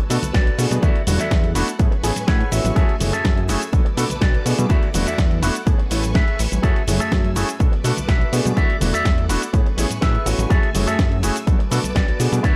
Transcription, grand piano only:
0.10 0.16 A3 loud
0.10 0.16 B3 medium
0.10 0.16 D4 medium
0.10 0.17 F#4 medium
0.10 0.17 A4 loud
0.58 0.80 A3 medium
0.58 0.80 B3 medium
0.58 0.80 D4 medium
0.58 0.80 F#4 medium
0.58 0.80 G#4 medium
0.82 0.93 A3 loud
0.82 0.93 B3 medium
0.82 0.93 D4 medium
0.82 0.93 E4 medium
0.82 0.93 F#4 loud
1.07 1.17 A3 medium
1.07 1.17 B3 medium
1.07 1.17 D4 medium
1.07 1.17 E4 medium
1.07 1.17 F#4 medium
1.55 1.65 A3 medium
1.55 1.65 B3 medium
1.55 1.65 D4 medium
1.55 1.66 E4 medium
1.55 1.66 F#4 loud
1.79 1.90 A3 medium
1.79 1.90 B3 medium
1.79 1.90 C#4 medium
1.79 1.90 E4 medium
1.79 1.90 G#4 medium
2.03 2.10 A3 medium
2.03 2.10 B3 medium
2.03 2.10 C#4 medium
2.03 2.10 E4 medium
2.03 2.10 G#4 loud
2.52 2.73 A3 medium
2.52 2.73 B3 medium
2.52 2.74 C#4 medium
2.52 2.74 E4 medium
2.52 2.74 F#4 medium
2.76 2.86 A3 loud
2.76 2.86 C#4 medium
2.76 2.86 E4 medium
2.76 2.86 F#4 medium
2.76 2.87 G#4 loud
3.00 3.10 A3 medium
3.00 3.11 C#4 medium
3.00 3.11 E4 medium
3.00 3.11 F#4 medium
3.00 3.11 G#4 medium
3.48 3.59 A3 loud
3.48 3.59 C#4 medium
3.48 3.59 E4 medium
3.48 3.59 F#4 medium
3.48 3.59 G#4 loud
3.73 3.83 A3 medium
3.73 3.83 B3 medium
3.73 3.83 D4 medium
3.73 3.83 F#4 medium
3.73 3.83 A4 medium
3.97 4.03 A3 loud
3.97 4.04 B3 medium
3.97 4.04 D4 medium
3.97 4.04 F#4 medium
3.97 4.04 A4 loud
4.45 4.67 A3 medium
4.45 4.67 B3 medium
4.45 4.67 D4 medium
4.45 4.67 F#4 medium
4.45 4.67 G#4 medium
4.69 4.80 A3 loud
4.69 4.80 B3 medium
4.69 4.80 D4 medium
4.69 4.80 E4 medium
4.69 4.80 F#4 loud
4.94 5.04 A3 medium
4.94 5.04 B3 medium
4.94 5.04 D4 medium
4.94 5.04 E4 medium
4.94 5.04 F#4 medium
5.42 5.52 A3 medium
5.42 5.52 B3 medium
5.42 5.53 D4 medium
5.42 5.53 E4 medium
5.42 5.53 F#4 loud
5.66 5.77 A3 medium
5.66 5.77 B3 medium
5.66 5.77 C#4 medium
5.66 5.77 E4 medium
5.66 5.77 G#4 medium
5.91 6.01 A3 medium
5.91 6.01 B3 medium
5.91 6.01 C#4 medium
5.91 6.01 E4 medium
5.91 6.01 B4 medium
6.63 6.73 A3 loud
6.63 6.73 C#4 medium
6.63 6.74 E4 medium
6.63 6.74 F#4 medium
6.63 6.74 G#4 loud
6.87 6.98 A3 medium
6.87 6.98 C#4 medium
6.87 6.98 E4 medium
6.87 6.98 F#4 medium
6.87 6.98 G#4 medium
7.36 7.46 A3 medium
7.36 7.46 C#4 medium
7.36 7.46 E4 medium
7.36 7.46 F#4 medium
7.36 7.46 G#4 loud
7.60 7.70 A3 medium
7.60 7.70 B3 medium
7.60 7.70 D4 medium
7.60 7.70 F#4 medium
7.60 7.71 A4 medium
7.84 7.91 A3 loud
7.84 7.91 B3 medium
7.84 7.91 D4 medium
7.84 7.91 F#4 medium
7.84 7.91 A4 loud
8.32 8.54 A3 medium
8.32 8.54 B3 medium
8.32 8.54 D4 medium
8.32 8.54 F#4 medium
8.32 8.54 G#4 medium
8.56 8.67 A3 loud
8.56 8.67 B3 medium
8.56 8.67 D4 medium
8.56 8.67 E4 medium
8.56 8.67 F#4 loud
8.81 8.91 A3 medium
8.81 8.91 B3 medium
8.81 8.91 D4 medium
8.81 8.91 E4 medium
8.81 8.91 F#4 medium
9.29 9.39 A3 medium
9.29 9.39 B3 medium
9.29 9.40 D4 medium
9.29 9.40 E4 medium
9.29 9.40 F#4 loud
9.53 9.64 A3 medium
9.53 9.64 B3 medium
9.53 9.64 C#4 medium
9.53 9.64 E4 medium
9.53 9.64 G#4 medium
9.77 9.84 A3 loud
9.77 9.84 B3 medium
9.77 9.84 C#4 medium
9.77 9.84 E4 medium
9.77 9.84 G#4 loud
10.26 10.47 A3 medium
10.26 10.48 B3 medium
10.26 10.48 C#4 medium
10.26 10.48 E4 medium
10.26 10.48 F#4 medium
10.50 10.60 A3 loud
10.50 10.60 C#4 medium
10.50 10.61 E4 medium
10.50 10.61 F#4 medium
10.50 10.61 G#4 loud
10.74 10.85 A3 medium
10.74 10.85 C#4 medium
10.74 10.85 E4 medium
10.74 10.85 F#4 medium
10.74 10.85 G#4 medium
11.23 11.33 A3 medium
11.23 11.33 C#4 medium
11.23 11.33 E4 medium
11.23 11.33 F#4 medium
11.23 11.33 G#4 loud
11.47 11.57 A3 medium
11.47 11.57 B3 medium
11.47 11.57 D4 medium
11.47 11.57 F#4 medium
11.47 11.58 A4 medium
11.71 11.78 A3 loud
11.71 11.78 B3 medium
11.71 11.78 D4 medium
11.71 11.78 F#4 medium
11.71 11.78 A4 loud
12.19 12.41 A3 medium
12.19 12.41 B3 medium
12.19 12.41 D4 medium
12.19 12.41 F#4 medium
12.19 12.41 G#4 medium
12.44 12.54 A3 loud
12.44 12.54 B3 medium
12.44 12.54 D4 medium
12.44 12.54 E4 loud
12.44 12.54 F#4 loud

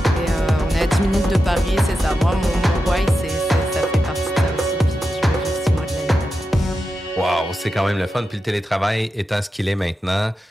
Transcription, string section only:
0.00 6.52 C#4 medium
0.00 6.53 F#4 medium
0.00 6.53 C#5 medium
0.00 6.53 F#5 medium
6.53 8.22 C#4 medium
6.59 8.22 F#4 medium
6.66 8.22 C#5 medium
6.72 8.22 F#5 medium

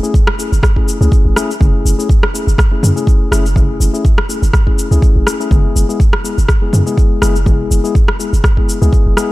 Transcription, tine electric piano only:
0.03 0.14 A3 medium
0.03 0.14 C#4 medium
0.03 0.14 E4 medium
0.03 0.14 G#4 medium
0.39 0.52 A3 medium
0.39 0.52 C#4 medium
0.39 0.52 E4 medium
0.39 0.52 G#4 medium
0.76 0.98 A3 medium
0.76 0.98 C#4 medium
0.76 0.98 E4 medium
0.76 0.98 G#4 medium
1.01 1.34 A3 medium
1.01 1.34 C#4 medium
1.01 1.34 E4 medium
1.01 1.34 G#4 medium
1.36 1.50 A3 medium
1.36 1.50 C#4 medium
1.36 1.50 E4 medium
1.36 1.50 G#4 medium
1.61 1.95 A3 medium
1.61 1.95 C#4 medium
1.61 1.96 E4 medium
1.61 1.95 G#4 medium
1.99 2.10 A3 medium
1.99 2.10 C#4 medium
1.99 2.09 E4 medium
1.99 2.10 G#4 medium
2.34 2.47 A3 medium
2.34 2.47 C#4 medium
2.34 2.47 E4 medium
2.34 2.47 G#4 medium
2.72 2.93 A3 medium
2.72 2.93 C#4 medium
2.72 2.93 E4 medium
2.72 2.93 G#4 medium
2.96 3.29 A3 medium
2.96 3.29 C#4 medium
2.96 3.29 E4 medium
2.96 3.29 G#4 medium
3.31 3.45 A3 medium
3.31 3.45 C#4 medium
3.31 3.45 E4 medium
3.31 3.45 G#4 medium
3.56 3.91 A3 medium
3.56 3.91 C#4 medium
3.56 3.91 E4 medium
3.56 3.91 G#4 medium
3.93 4.04 A3 medium
3.93 4.04 C#4 medium
3.93 4.05 E4 medium
3.93 4.04 G#4 medium
4.29 4.42 A3 medium
4.29 4.42 C#4 medium
4.29 4.42 E4 medium
4.29 4.42 G#4 medium
4.67 4.88 A3 medium
4.67 4.88 C#4 medium
4.67 4.88 E4 medium
4.67 4.88 G#4 medium
4.91 5.37 A3 medium
4.91 5.37 C#4 medium
4.91 5.37 E4 medium
4.91 5.37 G#4 medium
5.40 5.49 A3 medium
5.40 5.49 C#4 medium
5.40 5.49 E4 medium
5.40 5.49 G#4 medium
5.51 5.86 G#3 medium
5.51 5.86 B3 medium
5.51 5.86 E4 medium
5.51 5.86 G#4 medium
5.89 6.00 G#3 medium
5.89 6.00 B3 medium
5.89 6.00 E4 medium
5.89 6.00 G#4 medium
6.24 6.37 G#3 medium
6.24 6.37 B3 medium
6.24 6.37 E4 medium
6.24 6.37 G#4 medium
6.62 6.83 G#3 medium
6.62 6.83 B3 medium
6.62 6.83 E4 medium
6.62 6.83 G#4 medium
6.86 7.19 G#3 medium
6.86 7.19 B3 medium
6.86 7.19 E4 medium
6.86 7.19 G#4 medium
7.22 7.35 G#3 medium
7.22 7.35 B3 medium
7.22 7.35 E4 medium
7.22 7.35 G#4 medium
7.46 7.81 G#3 medium
7.46 7.81 B3 medium
7.46 7.81 E4 medium
7.46 7.81 G#4 medium
7.84 7.95 G#3 medium
7.84 7.95 B3 medium
7.84 7.95 E4 medium
7.84 7.95 G#4 medium
8.19 8.33 G#3 medium
8.19 8.33 B3 medium
8.19 8.33 E4 medium
8.19 8.33 G#4 medium
8.57 8.78 G#3 medium
8.57 8.79 B3 medium
8.57 8.78 E4 medium
8.57 8.78 G#4 medium
8.81 9.14 G#3 medium
8.81 9.14 B3 medium
8.81 9.14 E4 medium
8.81 9.14 G#4 medium
9.17 9.30 G#3 medium
9.17 9.30 B3 medium
9.17 9.30 E4 medium
9.17 9.30 G#4 medium

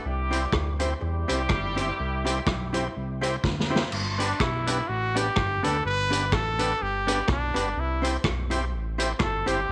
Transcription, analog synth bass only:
0.05 0.46 C2 loud
0.53 0.94 D2 loud
1.02 1.25 E2 loud
1.30 1.48 C2 medium
1.50 1.91 G1 medium
2.00 2.40 C2 loud
2.47 2.88 B1 medium
2.97 3.37 C2 medium
3.45 3.85 D2 medium
3.92 4.33 G1 loud
4.41 4.81 B1 medium
4.89 5.30 A1 loud
5.37 5.60 G1 medium
5.65 5.82 D2 loud
5.85 6.34 G1 loud
6.33 6.74 A1 loud
6.81 7.22 G1 medium
7.29 7.52 B1 loud
7.56 7.74 G1 medium
7.77 8.17 C2 loud
8.24 8.74 B1 loud
8.73 9.13 A1 loud
9.20 9.43 G1 loud
9.48 9.65 G1 loud

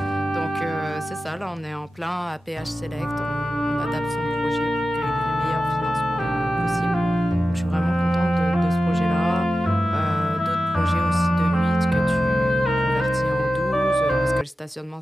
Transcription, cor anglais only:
0.00 1.22 G4 soft
2.98 3.87 D4 medium
3.86 5.04 A#4 medium
5.03 5.81 A4 medium
5.82 6.20 A4 medium
6.19 6.96 G4 medium
6.94 7.33 F4 medium
7.72 8.56 C4 medium
8.54 9.67 F4 medium
9.66 10.38 E4 medium
10.39 10.76 E4 medium
10.75 11.56 D4 medium
11.54 11.91 C4 medium
11.92 12.68 C5 medium
12.66 13.02 A#4 medium
13.01 13.72 C5 medium
13.73 14.11 D5 medium
14.09 14.41 C5 medium

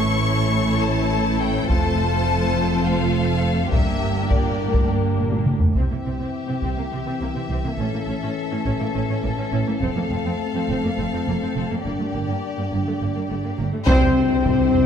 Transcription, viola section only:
0.00 3.69 A3 medium
0.00 1.66 E4 medium
1.71 3.73 F4 medium
3.73 5.52 A#3 soft
3.73 5.52 D4 soft
5.76 5.82 C4 soft
5.91 5.96 A#3 soft
6.06 6.11 C4 soft
6.19 6.25 C4 soft
6.48 6.53 C4 soft
6.63 6.69 C4 soft
6.78 6.83 A#3 soft
6.92 6.98 C4 soft
7.06 7.12 C4 soft
7.22 7.27 A#3 soft
7.35 7.41 C4 soft
7.51 7.56 C4 soft
7.66 7.71 A#3 soft
7.79 7.85 C#4 soft
7.94 7.99 A#3 soft
8.09 8.14 C#4 soft
8.23 8.28 C#4 medium
8.52 8.57 C#4 soft
8.66 8.72 C#4 medium
8.80 8.86 A#3 soft
8.95 9.00 C#4 soft
9.09 9.15 C#4 medium
9.23 9.29 A#3 soft
9.38 9.44 C#4 soft
9.52 9.58 C#4 medium
9.67 9.73 A#3 soft
9.82 9.88 C4 medium
9.96 10.02 A#3 soft
10.11 10.17 C4 soft
10.26 10.32 C4 medium
10.55 10.61 C4 soft
10.69 10.75 C4 medium
10.83 10.89 A#3 soft
10.98 11.04 C4 soft
11.13 11.19 C4 soft
11.28 11.34 A#3 soft
11.42 11.48 C4 soft
11.56 11.62 C4 soft
11.71 11.76 A#3 soft
11.84 11.90 A#3 soft
11.99 12.05 A3 soft
12.13 12.19 A#3 soft
12.28 12.34 A#3 soft
12.57 12.63 A#3 soft
12.71 12.77 A#3 soft
12.87 12.92 A3 soft
13.01 13.07 A#3 soft
13.15 13.21 A#3 soft
13.30 13.36 A3 soft
13.44 13.50 A#3 soft
13.58 13.64 A#3 soft
13.73 13.79 A3 soft
13.88 14.86 C4 medium

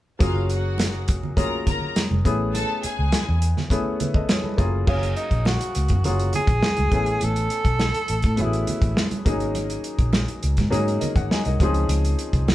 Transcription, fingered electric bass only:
0.21 1.09 F#1 medium
1.09 1.77 F1 medium
2.11 2.26 F1 medium
2.26 2.63 A1 medium
2.84 muted fingered electric bass stroke soft
2.99 3.11 C#2 medium
3.29 3.53 E2 medium
4.58 4.84 F#1 medium
4.88 5.13 F#1 medium
5.31 5.57 A#1 medium
5.76 5.88 C#2 medium
5.90 6.03 F#2 medium
6.05 6.30 F#1 medium
6.48 6.61 A#1 medium
6.79 6.91 C#2 medium
6.92 7.17 A1 medium
7.23 7.48 A1 medium
7.65 7.91 B1 medium
8.10 8.22 A1 medium
8.24 8.40 A2 medium
8.39 8.64 A1 medium
8.82 8.95 A1 medium
9.26 9.77 G#1 medium
9.99 10.24 A#1 medium
10.44 10.56 C#2 medium
10.58 10.71 G#2 medium
10.72 10.97 G#2 medium
11.16 11.29 G#1 medium
11.46 11.58 C2 medium
11.60 11.86 C#2 medium
11.88 12.14 C#2 medium
12.33 12.54 C2 medium

